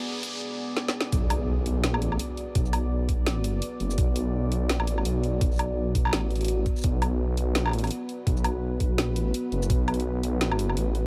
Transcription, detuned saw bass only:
1.12 B1
1.87 A#1
2.55 B1
3.80 F#1
3.98 B1
4.73 A#1
4.94 A1
5.05 B1
5.59 B1
6.13 A1
6.84 B1
7.59 A#1
8.27 B1
9.02 A#1
9.52 F#1
9.70 B1
10.77 A1

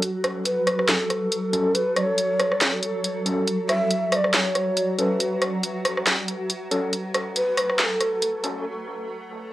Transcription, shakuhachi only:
0.45 B4
0.88 A4
1.75 B4
1.96 D5
2.01 C#5
3.69 E5
4.12 D5 E5
4.34 C#5
4.99 B4
7.36 B4
7.80 B4
7.84 A4

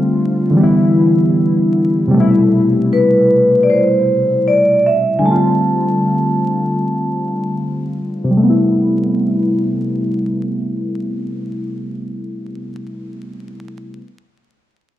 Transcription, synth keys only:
Already playing: D3 G3 A3 C4 F4
0.50 D3 E3
0.57 G3 B3
0.63 E4
2.07 C3 G3
2.14 B2 A3
2.20 E4
5.19 D3 G3
5.25 A3 B3
5.31 C4 F4
8.24 C3
8.30 G3
8.37 A3
8.43 B3
8.50 E4

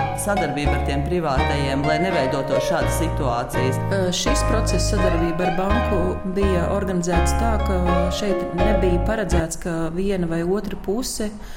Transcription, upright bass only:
Already playing: G#1
0.65 D2
1.37 D#2
2.81 A#1
3.54 A1
4.26 G#1
5.70 D#2
6.43 D#2
7.15 C#2
8.59 G#1
9.31 C#2

